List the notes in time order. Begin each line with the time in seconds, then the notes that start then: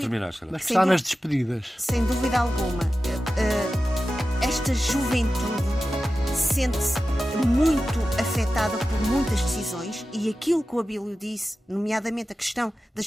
1.88 B1 B2 F#3 B3 D#4 F#4 B4, kick, closed hi-hat, cabasa
2.00 closed hi-hat, cabasa
2.12 B1, open hi-hat, cabasa
2.23 B2 F#3 B3 D#4 F#4 B4, closed hi-hat, cabasa
2.35 B1 D#4 F#4 B4, kick, clap, closed hi-hat, cabasa
2.47 closed hi-hat, cabasa
2.57 F#1 B2 F#3 B3 D#4 B4, open hi-hat, cabasa
2.70 closed hi-hat, cabasa
2.81 B1, kick, closed hi-hat, cabasa
2.93 closed hi-hat, cabasa
3.04 B1 B2 F#3 B3 D#4 B4, open hi-hat, cabasa
3.16 closed hi-hat, cabasa
3.27 B1 D#4 F#4 B4, kick, clap, closed hi-hat, cabasa
3.38 B2 F#3 B3 D#4 B4, closed hi-hat, cabasa
3.50 B1 D#4 F#4 C#5, open hi-hat, cabasa
3.62 closed hi-hat, cabasa
3.73 B1 B2 F#3 B3 D#4 F#4 B4 D#5, kick, closed hi-hat, cabasa
3.85 closed hi-hat, cabasa
3.96 B1, open hi-hat, cabasa
4.08 B2 F#3 B3 D#4 F#4 G#4 B4, closed hi-hat, cabasa
4.20 B1 D#4 F#4 B4, kick, clap, closed hi-hat, cabasa
4.31 closed hi-hat, cabasa
4.42 F#1 B2 F#3 B3 D#4 B4, open hi-hat, cabasa
4.54 closed hi-hat, cabasa
4.66 B1, kick, closed hi-hat, cabasa
4.77 closed hi-hat, cabasa
4.88 B1 B2 F#3 B3 D#4 F#4 B4, clap, open hi-hat, cabasa
5.00 closed hi-hat, cabasa
5.12 B1, kick, clap, closed hi-hat, cabasa
5.23 B2 F#3 B3 D#4 B4, closed hi-hat, cabasa
5.35 B1, open hi-hat, cabasa
5.47 closed hi-hat, cabasa
5.57 C#2 C#3 G#3 C#4 E4 G#4 C#5, kick, closed hi-hat, cabasa
5.70 closed hi-hat, cabasa
5.81 C#2, open hi-hat, cabasa
5.92 C#3 G#3 C#4 E4 G#4 C#5, closed hi-hat, cabasa
6.04 C#2 E4 G#4 C#5, kick, clap, closed hi-hat, cabasa
6.16 closed hi-hat, cabasa
6.27 G#1 C#3 G#3 C#4 E4 C#5, open hi-hat, cabasa
6.39 closed hi-hat, cabasa
6.50 C#2, kick, closed hi-hat, cabasa
6.62 closed hi-hat, cabasa
6.73 C#2 C#3 G#3 C#4 E4 C#5, open hi-hat, cabasa
6.85 closed hi-hat, cabasa
6.96 C#2 E4 G#4 C#5, kick, clap, closed hi-hat, cabasa
7.07 C#3 G#3 C#4 E4 C#5, closed hi-hat, cabasa
7.19 C#2 E4 G#4 D#5, open hi-hat, cabasa
7.31 closed hi-hat, cabasa
7.42 F#1 A#3 C#4 F#4 A#4 C#5 E5, kick, closed hi-hat, cabasa
7.54 closed hi-hat, cabasa
7.66 F#1, open hi-hat, cabasa
7.77 A#3 C#4 F#4 A#4 C#5, closed hi-hat, cabasa
7.89 F#1 F#4 A#4 C#5, kick, clap, closed hi-hat, cabasa
8.00 closed hi-hat, cabasa
8.11 F#2 A#3 C#4 F#4 C#5, open hi-hat, cabasa
8.23 closed hi-hat, cabasa
8.35 F#1, kick, closed hi-hat, cabasa
8.47 closed hi-hat, cabasa
8.58 F#2 A#3 C#4 F#4 A#4 C#5, clap, open hi-hat, cabasa
8.69 A#3 C#4 F#4 C#5, closed hi-hat, cabasa
8.81 F#1, kick, clap, closed hi-hat, cabasa
8.92 A#3 C#4 F#4 C#5, closed hi-hat, cabasa
9.04 F#1, open hi-hat, cabasa
9.16 closed hi-hat, cabasa
9.26 B1 B2 F#3 B3 D#4 F#4 B4, kick, crash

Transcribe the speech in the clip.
Terminar, Mas está nas despedidas. Sem dúvida alguma. Uh, esta juventude sente-se muito afetada por muitas decisões e aquilo que o Abílio disse, nomeadamente a questão das